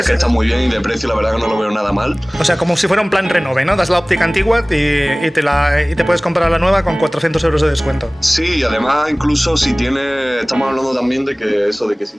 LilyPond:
<<
  \new Staff \with { instrumentName = "Clean electric guitar" } { \time 4/4 \key cis \minor \tempo 4 = 66 r8 <e gis cis' gis'>8 r8 <e gis cis' gis'>8 r8 <e gis cis' gis'>8 r8 <e gis cis' gis'>8 | r8 <a cis' e' a'>8 r8 <a cis' e' a'>8 r8 <a cis' e' a'>8 r8 <a cis' e' a'>8 | r8 <gis cis' e' gis'>8 r8 <gis cis' e' gis'>8 r8 <gis cis' e' gis'>8 r8 <gis cis' e' gis'>8 | }
  \new Staff \with { instrumentName = "Upright bass" } { \clef bass \time 4/4 \key cis \minor cis,8. cis,8. r8 b,,8 b,,16 r4 r16 | a,,8. a,,8. r8 cis,8 a,,16 r16 fis,,8 r8 | cis,8. cis,8. r8 b,,8 b,,16 r4 r16 | }
>>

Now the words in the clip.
es que está muy bien y de precio la verdad que no lo veo nada mal. O sea, como si fuera un plan renove, ¿no? Das la óptica antigua y, y te, la, y te puedes comprar la nueva con 400 euros de descuento. Sí, y además incluso si tienes, estamos hablando también de que eso, de que si